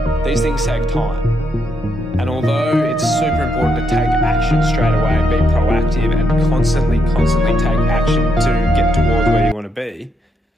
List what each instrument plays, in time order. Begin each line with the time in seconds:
Already playing: sub bass D#1, ambient pad D#3 F3 D#4 C#5
0.05 synth arpeggio sound D#2, analog synth lead A#4
0.35 synth arpeggio sound A#2
0.65 synth arpeggio sound A#2
0.95 synth arpeggio sound D#3
1.24 synth arpeggio sound A#2
1.54 synth arpeggio sound A#2
1.84 synth arpeggio sound G#2
2.14 synth arpeggio sound F#2
2.43 sub bass D#1, synth arpeggio sound A#2, ambient pad A#4, analog synth lead D#5
2.73 synth arpeggio sound D#3
3.02 synth arpeggio sound A#2, analog synth lead F5
3.32 synth arpeggio sound D#2
3.62 synth arpeggio sound D#2, analog synth lead F#5
3.92 synth arpeggio sound A#2
4.21 synth arpeggio sound A#2, analog synth lead F5
4.51 synth arpeggio sound D#3
4.81 synth arpeggio sound A#2, analog synth lead D#5
5.11 synth arpeggio sound D#2
5.40 synth arpeggio sound D#2
5.70 synth arpeggio sound A#2
6.00 synth arpeggio sound A#2
6.30 synth arpeggio sound D#3
6.59 synth arpeggio sound A#2
6.89 synth arpeggio sound D#2
7.18 synth arpeggio sound D#2, analog synth lead C#5, ambient pad C#5
7.48 synth arpeggio sound A#2
7.77 synth arpeggio sound A#2, analog synth lead D#5
8.08 synth arpeggio sound D#3
8.36 synth arpeggio sound A#2, analog synth lead F5
8.67 synth arpeggio sound D#2
8.97 synth arpeggio sound D#2
9.26 synth arpeggio sound A#2